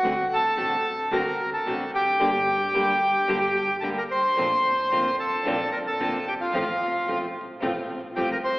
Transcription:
Already playing: F#4 F#5
0.03 D2 D3 A3 C4 F#4
0.33 A4 A5
0.57 A1 D3 A3 C4 F#4
1.11 D2 D3 A3 C4 F#4 A#4 A#5
1.53 A4 A5
1.66 A1 D3 A3 C4 F#4
1.94 F1 G4 G5
2.19 G1 D3 G3 A#3 D4 G4
2.73 D2 D3 G3 A#3 D4 G4
3.28 G1 D3 G3 A#3 D4 G4
3.81 D2 D3 G3 A#3 D4 G4 G5 A5
3.98 A#4 A#5
4.11 C5 C6
4.37 A#1 D3 A#3 C4 D4 F4
4.91 F1 D3 A#3 C4 D4 F4
5.20 A4 A5
5.45 A#1 D3 A#3 C4 D4 F4
5.72 A#4 A#5
5.87 A4 A5
6.00 F1 D3 A#3 C4 D4 F4
6.28 G4 G5
6.41 F4 F5
6.53 A1 F3 A3 C4 F4
7.07 A1 F3 A3 C4 F4
7.62 A1 F3 A3 C4 F4
8.16 A1 F3 A3 C4 F4 G4 G5
8.32 A#4 A#5
8.44 C5 C6

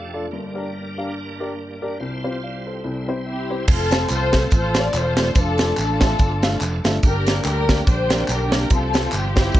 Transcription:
Already playing: F1 F2 F3 A3 D4 A4 F5
0.14 D4 F4 A4 D5
0.31 G1 G2 G3 A#3 D4 A#4
0.55 D4 G4 A#4 D5
0.98 D4 G4 A#4 F5
1.40 D4 G4 A#4 D5
1.82 D4 G4 A#4 D5
2.00 C2 C3 C4 F4 C5
2.24 C4 F4 G4 C5
2.43 D5 F5
2.67 A4 C5
2.84 C2 C3 E4
3.08 C4 E4 G4 C5 G5
3.26 C4 E4 G4 E5
3.50 C4 E4 G4 C5
3.67 F1 F3 A3 C4 F4 A4, kick, crash, tambourine
3.91 A3 C4 F4 A4 C5, snare, closed hi-hat, tambourine
4.09 C2 F4 A4 C5, clap, closed hi-hat, tambourine
4.33 A3 C4 F4 A4 C5, kick, snare, closed hi-hat, tambourine
4.50 A1 F4, kick, closed hi-hat, tambourine
4.55 A4 C5
4.74 A3 C4 F4 A4 C5, snare, closed hi-hat, tambourine
4.79 D5
4.94 E1 F4 A4 C5, clap, closed hi-hat, tambourine
5.17 A3 C4 F4 A4 D5, snare, closed hi-hat, tambourine
5.35 F1 D4 F4 A4, kick, closed hi-hat, tambourine
5.58 A3 D4 F4 A4 D5, snare, closed hi-hat, tambourine
5.77 A1 D4 F4 A4, clap, closed hi-hat, tambourine
6.01 A3 D4 F4 A4 E5, kick, snare, closed hi-hat, tambourine
6.18 G1, kick, closed hi-hat, tambourine
6.42 A3 D4 F4 A4 F5, snare, closed hi-hat, tambourine
6.61 F1, clap, closed hi-hat, tambourine
6.84 G1 A3 D4 F4 A4 E5, snare, closed hi-hat, tambourine
7.03 G1 G2 D3 G3 A#3 D4 G4 A#4, kick, closed hi-hat, tambourine
7.27 A#3 D4 G4 A#4 D5, snare, closed hi-hat, tambourine
7.45 D2 D4 G4 A#4, clap, closed hi-hat, tambourine
7.69 A#3 D4 G4 A#4 D5, kick, snare, closed hi-hat, tambourine
7.87 A#1 G4 C5, kick, closed hi-hat, tambourine
8.10 A#3 D4 G4 A#4 D5, snare, closed hi-hat, tambourine
8.28 B1 D4 G4 A#4, clap, closed hi-hat, tambourine
8.52 A#3 D4 G4 A#4 D5, snare, closed hi-hat, tambourine
8.70 C2 C3 F3 G3 C4 F4 A4, kick, closed hi-hat, tambourine
8.93 G3 C4 F4 G4 C5, snare, closed hi-hat, tambourine
9.12 G1 G4, clap, closed hi-hat, tambourine
9.36 G3 C4 E4 F4 G4 C5, kick, snare, closed hi-hat, tambourine
9.52 C2 C3 E3, kick, closed hi-hat, tambourine

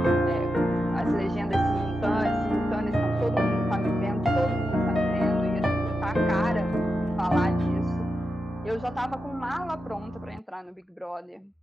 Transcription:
0.04 A#0 A#1 F4 C5
0.55 F3 A#3 D4 F4 A#4
1.05 F3 A#3 D4
1.53 A#0 A#1 G5
2.03 G#3 A#3 D4
2.25 F5
2.50 G#3 A#3 D4
2.93 A#0 A#1 D#5
3.37 F#3 A#3 D#4 D5
3.85 F#3 A#3 D#4
4.26 A#0 A#1 F5
4.73 F#3 A#3 D#4
4.96 D#5
5.20 F#3 A#3 D#4
5.64 A#0 A#1 D5
6.15 F3 A3 D#4 C5
6.73 F3 A3 D#4
7.31 A#1 F2 F3 A#3 D4 F4 D5

